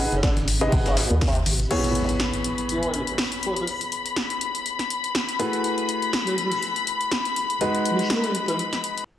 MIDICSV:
0, 0, Header, 1, 6, 480
1, 0, Start_track
1, 0, Key_signature, 4, "minor"
1, 0, Tempo, 491803
1, 1667, Time_signature, 4, 2, 24, 8
1, 8827, End_track
2, 0, Start_track
2, 0, Title_t, "String section"
2, 0, Program_c, 0, 48
2, 1667, Note_on_c, 0, 83, 78
2, 8827, Note_off_c, 0, 83, 0
2, 8827, End_track
3, 0, Start_track
3, 0, Title_t, "Upright piano"
3, 0, Program_c, 1, 0
3, 0, Note_on_c, 1, 63, 91
3, 0, Note_on_c, 1, 68, 90
3, 0, Note_on_c, 1, 71, 87
3, 0, Note_on_c, 1, 78, 102
3, 122, Note_off_c, 1, 71, 0
3, 122, Note_off_c, 1, 78, 0
3, 123, Note_off_c, 1, 63, 0
3, 123, Note_off_c, 1, 68, 0
3, 598, Note_on_c, 1, 63, 98
3, 598, Note_on_c, 1, 68, 94
3, 598, Note_on_c, 1, 71, 92
3, 598, Note_on_c, 1, 75, 114
3, 690, Note_off_c, 1, 63, 0
3, 690, Note_off_c, 1, 68, 0
3, 690, Note_off_c, 1, 71, 0
3, 690, Note_off_c, 1, 75, 0
3, 705, Note_on_c, 1, 71, 85
3, 706, Note_on_c, 1, 63, 87
3, 706, Note_on_c, 1, 68, 78
3, 706, Note_on_c, 1, 78, 98
3, 908, Note_off_c, 1, 63, 0
3, 908, Note_off_c, 1, 68, 0
3, 908, Note_off_c, 1, 71, 0
3, 908, Note_off_c, 1, 78, 0
3, 1665, Note_on_c, 1, 59, 72
3, 1665, Note_on_c, 1, 68, 68
3, 1665, Note_on_c, 1, 73, 78
3, 1666, Note_on_c, 1, 64, 65
3, 5240, Note_off_c, 1, 59, 0
3, 5240, Note_off_c, 1, 64, 0
3, 5240, Note_off_c, 1, 68, 0
3, 5240, Note_off_c, 1, 73, 0
3, 5264, Note_on_c, 1, 57, 76
3, 5264, Note_on_c, 1, 64, 66
3, 5264, Note_on_c, 1, 66, 67
3, 5264, Note_on_c, 1, 68, 70
3, 5264, Note_on_c, 1, 71, 82
3, 7400, Note_off_c, 1, 57, 0
3, 7400, Note_off_c, 1, 64, 0
3, 7400, Note_off_c, 1, 66, 0
3, 7400, Note_off_c, 1, 68, 0
3, 7400, Note_off_c, 1, 71, 0
3, 7426, Note_on_c, 1, 56, 76
3, 7426, Note_on_c, 1, 63, 70
3, 7426, Note_on_c, 1, 66, 68
3, 7426, Note_on_c, 1, 71, 83
3, 8827, Note_off_c, 1, 56, 0
3, 8827, Note_off_c, 1, 63, 0
3, 8827, Note_off_c, 1, 66, 0
3, 8827, Note_off_c, 1, 71, 0
3, 8827, End_track
4, 0, Start_track
4, 0, Title_t, "FM bass"
4, 0, Program_c, 2, 39
4, 120, Note_on_c, 2, 30, 77
4, 301, Note_off_c, 2, 30, 0
4, 359, Note_on_c, 2, 32, 91
4, 669, Note_off_c, 2, 32, 0
4, 706, Note_on_c, 2, 32, 86
4, 1033, Note_off_c, 2, 32, 0
4, 1080, Note_on_c, 2, 39, 107
4, 1389, Note_off_c, 2, 39, 0
4, 1426, Note_on_c, 2, 32, 89
4, 1620, Note_off_c, 2, 32, 0
4, 8827, End_track
5, 0, Start_track
5, 0, Title_t, "Impact"
5, 0, Program_c, 3, 103
5, 1666, Note_on_c, 3, 60, 69
5, 3586, Note_off_c, 3, 60, 0
5, 8827, End_track
6, 0, Start_track
6, 0, Title_t, "Drums"
6, 119, Note_on_c, 9, 42, 43
6, 217, Note_off_c, 9, 42, 0
6, 224, Note_on_c, 9, 38, 123
6, 226, Note_off_c, 9, 38, 0
6, 226, Note_on_c, 9, 36, 118
6, 226, Note_on_c, 9, 38, 113
6, 226, Note_on_c, 9, 42, 71
6, 226, Note_on_c, 9, 51, 90
6, 323, Note_off_c, 9, 38, 0
6, 323, Note_off_c, 9, 42, 0
6, 323, Note_off_c, 9, 51, 0
6, 324, Note_off_c, 9, 36, 0
6, 359, Note_on_c, 9, 38, 55
6, 359, Note_on_c, 9, 42, 42
6, 457, Note_off_c, 9, 38, 0
6, 457, Note_off_c, 9, 42, 0
6, 465, Note_on_c, 9, 51, 71
6, 466, Note_on_c, 9, 46, 101
6, 563, Note_off_c, 9, 46, 0
6, 563, Note_off_c, 9, 51, 0
6, 598, Note_on_c, 9, 42, 43
6, 696, Note_off_c, 9, 42, 0
6, 706, Note_on_c, 9, 36, 117
6, 706, Note_on_c, 9, 42, 72
6, 706, Note_on_c, 9, 46, 83
6, 803, Note_off_c, 9, 42, 0
6, 803, Note_off_c, 9, 46, 0
6, 804, Note_off_c, 9, 36, 0
6, 837, Note_on_c, 9, 38, 38
6, 838, Note_on_c, 9, 42, 40
6, 934, Note_off_c, 9, 38, 0
6, 936, Note_off_c, 9, 42, 0
6, 945, Note_on_c, 9, 46, 104
6, 946, Note_on_c, 9, 38, 106
6, 946, Note_on_c, 9, 51, 82
6, 1043, Note_off_c, 9, 38, 0
6, 1043, Note_off_c, 9, 46, 0
6, 1043, Note_off_c, 9, 51, 0
6, 1078, Note_on_c, 9, 42, 43
6, 1176, Note_off_c, 9, 42, 0
6, 1184, Note_on_c, 9, 38, 123
6, 1186, Note_off_c, 9, 38, 0
6, 1186, Note_on_c, 9, 36, 114
6, 1186, Note_on_c, 9, 38, 113
6, 1186, Note_on_c, 9, 46, 60
6, 1186, Note_on_c, 9, 51, 83
6, 1283, Note_off_c, 9, 38, 0
6, 1283, Note_off_c, 9, 46, 0
6, 1283, Note_off_c, 9, 51, 0
6, 1284, Note_off_c, 9, 36, 0
6, 1318, Note_on_c, 9, 42, 41
6, 1416, Note_off_c, 9, 42, 0
6, 1426, Note_on_c, 9, 46, 98
6, 1426, Note_on_c, 9, 51, 67
6, 1524, Note_off_c, 9, 46, 0
6, 1524, Note_off_c, 9, 51, 0
6, 1558, Note_on_c, 9, 42, 41
6, 1656, Note_off_c, 9, 42, 0
6, 1665, Note_on_c, 9, 42, 62
6, 1665, Note_on_c, 9, 49, 80
6, 1763, Note_off_c, 9, 42, 0
6, 1763, Note_off_c, 9, 49, 0
6, 1799, Note_on_c, 9, 42, 39
6, 1896, Note_off_c, 9, 42, 0
6, 1906, Note_on_c, 9, 42, 94
6, 2003, Note_off_c, 9, 42, 0
6, 2039, Note_on_c, 9, 42, 38
6, 2136, Note_off_c, 9, 42, 0
6, 2144, Note_on_c, 9, 38, 118
6, 2145, Note_on_c, 9, 42, 65
6, 2241, Note_off_c, 9, 38, 0
6, 2243, Note_off_c, 9, 42, 0
6, 2279, Note_on_c, 9, 42, 39
6, 2376, Note_off_c, 9, 42, 0
6, 2386, Note_on_c, 9, 42, 88
6, 2483, Note_off_c, 9, 42, 0
6, 2519, Note_on_c, 9, 42, 40
6, 2616, Note_off_c, 9, 42, 0
6, 2626, Note_on_c, 9, 42, 67
6, 2724, Note_off_c, 9, 42, 0
6, 2759, Note_on_c, 9, 42, 39
6, 2857, Note_off_c, 9, 42, 0
6, 2866, Note_on_c, 9, 42, 92
6, 2964, Note_off_c, 9, 42, 0
6, 2999, Note_on_c, 9, 42, 39
6, 3097, Note_off_c, 9, 42, 0
6, 3105, Note_on_c, 9, 38, 121
6, 3106, Note_on_c, 9, 42, 68
6, 3202, Note_off_c, 9, 38, 0
6, 3204, Note_off_c, 9, 42, 0
6, 3239, Note_on_c, 9, 42, 38
6, 3336, Note_off_c, 9, 42, 0
6, 3346, Note_on_c, 9, 42, 90
6, 3444, Note_off_c, 9, 42, 0
6, 3479, Note_on_c, 9, 42, 38
6, 3577, Note_off_c, 9, 42, 0
6, 3586, Note_on_c, 9, 42, 62
6, 3684, Note_off_c, 9, 42, 0
6, 3719, Note_on_c, 9, 42, 38
6, 3816, Note_off_c, 9, 42, 0
6, 3826, Note_on_c, 9, 42, 89
6, 3923, Note_off_c, 9, 42, 0
6, 3959, Note_on_c, 9, 42, 39
6, 4057, Note_off_c, 9, 42, 0
6, 4064, Note_on_c, 9, 38, 116
6, 4066, Note_on_c, 9, 42, 63
6, 4162, Note_off_c, 9, 38, 0
6, 4163, Note_off_c, 9, 42, 0
6, 4199, Note_on_c, 9, 42, 39
6, 4296, Note_off_c, 9, 42, 0
6, 4306, Note_on_c, 9, 42, 85
6, 4403, Note_off_c, 9, 42, 0
6, 4439, Note_on_c, 9, 42, 38
6, 4537, Note_off_c, 9, 42, 0
6, 4547, Note_on_c, 9, 42, 66
6, 4644, Note_off_c, 9, 42, 0
6, 4678, Note_on_c, 9, 38, 35
6, 4679, Note_on_c, 9, 42, 36
6, 4775, Note_off_c, 9, 38, 0
6, 4777, Note_off_c, 9, 42, 0
6, 4787, Note_on_c, 9, 42, 90
6, 4884, Note_off_c, 9, 42, 0
6, 4919, Note_on_c, 9, 42, 38
6, 5017, Note_off_c, 9, 42, 0
6, 5025, Note_on_c, 9, 38, 121
6, 5027, Note_on_c, 9, 42, 63
6, 5123, Note_off_c, 9, 38, 0
6, 5124, Note_off_c, 9, 42, 0
6, 5159, Note_on_c, 9, 42, 37
6, 5257, Note_off_c, 9, 42, 0
6, 5266, Note_on_c, 9, 42, 88
6, 5364, Note_off_c, 9, 42, 0
6, 5399, Note_on_c, 9, 42, 36
6, 5497, Note_off_c, 9, 42, 0
6, 5506, Note_on_c, 9, 42, 62
6, 5604, Note_off_c, 9, 42, 0
6, 5639, Note_on_c, 9, 42, 38
6, 5737, Note_off_c, 9, 42, 0
6, 5746, Note_on_c, 9, 42, 84
6, 5844, Note_off_c, 9, 42, 0
6, 5879, Note_on_c, 9, 42, 37
6, 5977, Note_off_c, 9, 42, 0
6, 5985, Note_on_c, 9, 38, 122
6, 5986, Note_on_c, 9, 42, 64
6, 6083, Note_off_c, 9, 38, 0
6, 6084, Note_off_c, 9, 42, 0
6, 6120, Note_on_c, 9, 42, 36
6, 6217, Note_off_c, 9, 42, 0
6, 6226, Note_on_c, 9, 42, 81
6, 6324, Note_off_c, 9, 42, 0
6, 6359, Note_on_c, 9, 42, 37
6, 6457, Note_off_c, 9, 42, 0
6, 6466, Note_on_c, 9, 42, 62
6, 6564, Note_off_c, 9, 42, 0
6, 6599, Note_on_c, 9, 42, 35
6, 6696, Note_off_c, 9, 42, 0
6, 6706, Note_on_c, 9, 42, 86
6, 6804, Note_off_c, 9, 42, 0
6, 6839, Note_on_c, 9, 42, 37
6, 6936, Note_off_c, 9, 42, 0
6, 6944, Note_on_c, 9, 38, 123
6, 6946, Note_on_c, 9, 42, 64
6, 7042, Note_off_c, 9, 38, 0
6, 7043, Note_off_c, 9, 42, 0
6, 7080, Note_on_c, 9, 42, 35
6, 7177, Note_off_c, 9, 42, 0
6, 7187, Note_on_c, 9, 42, 85
6, 7284, Note_off_c, 9, 42, 0
6, 7320, Note_on_c, 9, 42, 36
6, 7417, Note_off_c, 9, 42, 0
6, 7426, Note_on_c, 9, 42, 59
6, 7524, Note_off_c, 9, 42, 0
6, 7560, Note_on_c, 9, 42, 36
6, 7657, Note_off_c, 9, 42, 0
6, 7666, Note_on_c, 9, 42, 83
6, 7764, Note_off_c, 9, 42, 0
6, 7799, Note_on_c, 9, 42, 35
6, 7897, Note_off_c, 9, 42, 0
6, 7905, Note_on_c, 9, 38, 118
6, 7907, Note_on_c, 9, 42, 62
6, 8003, Note_off_c, 9, 38, 0
6, 8004, Note_off_c, 9, 42, 0
6, 8040, Note_on_c, 9, 42, 35
6, 8137, Note_off_c, 9, 42, 0
6, 8147, Note_on_c, 9, 42, 82
6, 8244, Note_off_c, 9, 42, 0
6, 8279, Note_on_c, 9, 42, 36
6, 8377, Note_off_c, 9, 42, 0
6, 8386, Note_on_c, 9, 42, 62
6, 8484, Note_off_c, 9, 42, 0
6, 8517, Note_on_c, 9, 38, 34
6, 8519, Note_on_c, 9, 42, 35
6, 8615, Note_off_c, 9, 38, 0
6, 8616, Note_off_c, 9, 42, 0
6, 8626, Note_on_c, 9, 42, 84
6, 8724, Note_off_c, 9, 42, 0
6, 8760, Note_on_c, 9, 42, 36
6, 8827, Note_off_c, 9, 42, 0
6, 8827, End_track
0, 0, End_of_file